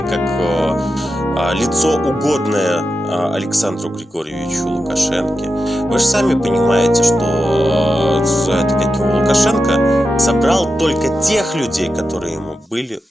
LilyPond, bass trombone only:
\new Staff \with { instrumentName = "Bass trombone" } { \clef bass \time 4/4 \key aes \major \tempo 4 = 114 c,2 des,4 ees,4 | aes,2.~ aes,8 r8 | aes,,2. c,4 | bes,,1 |
c,2 des,2 | ees,4. r8 ees,4 g,,8 r8 | }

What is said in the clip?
как э, лицо угодное Александру Григорьевичу Лукашенко. Вы же сами понимаете, что э, это как его Лукашенко собрал только тех людей, которые ему были